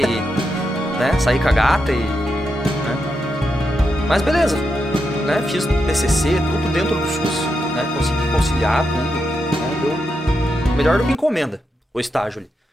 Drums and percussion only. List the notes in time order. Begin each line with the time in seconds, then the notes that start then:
0.37 snare, ride
0.75 ride
1.13 kick, ride
1.51 kick, ride
1.89 ride
2.27 ride
2.65 snare, ride
3.04 ride
3.42 ride
3.79 kick, ride
4.18 ride
4.56 ride
4.94 snare
5.33 ride
5.70 kick, ride
6.09 kick, ride
6.47 ride
6.86 ride
7.24 snare, ride
7.63 ride
8.01 ride
8.38 kick, ride
8.77 ride
9.14 ride
9.52 snare, ride
9.90 ride
10.27 kick, ride
10.65 kick, ride
11.03 ride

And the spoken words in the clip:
E, né? Sair com a gata e, né? Mas beleza, né? Fiz TCC, tudo dentro do SUS, né? Consegui conciliar tudo, né? Deu melhor do que encomenda o estágio ali,